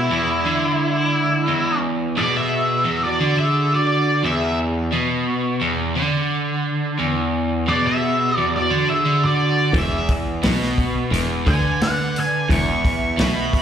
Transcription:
Already playing: G#3 E4
0.11 E2
0.45 D3
1.47 E2
2.17 B2 G#4 D5
2.36 G#4 E5
2.85 E2
3.04 F#4 D5
3.20 D3
3.39 G#4 E5
3.73 F#4 D5
4.24 E2 G#4 E5
4.92 B2
5.61 E2
5.95 D3
6.99 E2
7.67 B2 G#4 D5
7.87 G#4 E5
8.36 E2 F#4 D5
8.56 F#4 D5
8.71 D3
8.90 G#4 E5
9.06 D3
9.24 F#4 D5
9.74 E1 E2 G#4, kick, open hi-hat
9.78 E5
10.09 kick, open hi-hat
10.43 B1 B2, snare, open hi-hat
10.62 snare
10.78 kick, open hi-hat
11.12 E1 E2, open hi-hat
11.46 D2 D3 B4 G#5, kick, open hi-hat
11.81 B4 F#5, snare, open hi-hat
12.16 B4 G#5, open hi-hat
12.50 E1 E2 E5 C#6, kick, open hi-hat
12.85 kick, open hi-hat
13.18 B1 B2 E5 B5, snare, open hi-hat
13.53 kick, open hi-hat

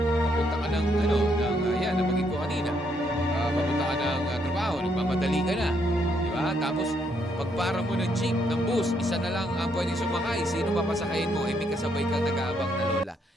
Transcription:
Already playing: D#2 A#3 A#4 A#5
0.24 F#5
0.66 D#2 G#3 G#4 G#5
1.08 F#5
1.49 D#2 F#3 F#4 F#5
1.91 F#5
2.30 F2 D3 D4 D5 A#5
2.73 A#5
3.15 F2
3.57 A#5
3.98 F2
4.40 A#5
4.78 D#2 F#3 F#4 F#5
5.19 A#5
5.56 D#2 F3 F4 F5
5.96 A#5
6.34 D#2 D#3 D#4 D#5
6.74 A#5
7.10 F#2 A#2 A#3 A#4 D#5
7.51 D#5
7.87 F#2
8.25 D#5
8.62 F#2
9.04 D#5
9.47 F2 A#3 A#4 A#5
9.88 D5
10.25 F2
10.62 G#3 G#4 D5 G#5
11.01 F2
11.39 D5
11.77 F#2 A#3 A#4 D#5 A#5
12.16 D#5
12.52 F#2 C#4 C#5 C#6
12.92 D#5

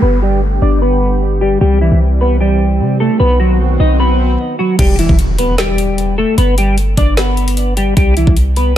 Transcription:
Already playing: B3 G4, downlifter
0.02 G1 D3 G3 B3 B4
0.22 G3 G4
0.62 G1 D4 D5
0.82 B3 B4
1.41 G3 G4
1.61 C2 E3 G3 C4 G4, swell
1.81 E3 E4
1.91 C2
2.21 B3 B4
2.40 G3 G4
2.80 C3
3.00 A3 A4
3.20 B1 D#3 F#3 B3 F#4 B4
3.40 F#3 F#4
3.80 B1 D#4 D#5
4.00 B3 B4
4.59 F#3 F#4
4.79 E1 G3 G4, kick, closed hi-hat, crash, impact
4.99 E3 E4, closed hi-hat
5.09 E1, kick
5.19 closed hi-hat
5.38 B3 B4, closed hi-hat
5.58 G3 G4, snare, closed hi-hat
5.78 closed hi-hat
5.98 closed hi-hat
6.18 A3 A4
6.38 G1 B3 B4, closed hi-hat
6.58 G3 G4, closed hi-hat
6.78 closed hi-hat
6.97 G1 D4 D5, kick, closed hi-hat
7.17 B3 B4, snare, closed hi-hat
7.37 closed hi-hat
7.48 closed hi-hat
7.57 closed hi-hat
7.77 G3 G4, closed hi-hat
7.97 C2 G3 G4, kick, closed hi-hat
8.17 E3 E4, closed hi-hat
8.27 C2, kick
8.37 closed hi-hat
8.56 B3 B4, closed hi-hat

